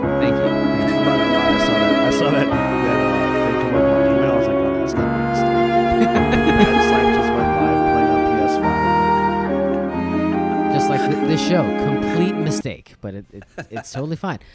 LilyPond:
<<
  \new Staff \with { instrumentName = "Violin" } { \time 6/8 \key cis \minor \tempo 4. = 49 cis''8 e''2~ e''8 | dis''4. cis''4 r8 | \key f \minor f''4. aes''4. | g''4. bes''4 des''8 |
ees''8 g''4 aes''4. | }
  \new Staff \with { instrumentName = "Cello" } { \time 6/8 \key cis \minor cis'8 e'2~ e'8 | dis'4. cis'4 r8 | \key f \minor f'4. aes'4. | g'4. bes'4 des'8 |
ees'8 g'4 aes'4. | }
  \new Staff \with { instrumentName = "Grand piano" } { \time 6/8 \key cis \minor cis,16 cis'16 dis'16 cis'16 dis'16 cis'16 b16 cis'16 dis'16 cis'16 gis'16 cis'16 | bis,,16 fis'16 gis'16 fis'16 gis'16 fis'16 cis,16 e'16 fis'16 e'16 fis'16 e'16 | \key f \minor des,16 f'16 g'16 f'16 g'16 f'16 d,16 f'16 g'16 f'16 g'16 f'16 | ees,16 ees'16 f'16 ees'16 f'16 ees'16 ees,16 f'16 g'16 f'16 g'16 f'16 |
f,16 ees'16 f'16 ees'16 f'16 ees'16 des'16 ees'16 f'16 ees'16 f'16 ees'16 | }
  \new Staff \with { instrumentName = "Viola" } { \time 6/8 \key cis \minor gis2. | bis4. cis'4. | \key f \minor bes2.~ | bes4. g4. |
aes2. | }
>>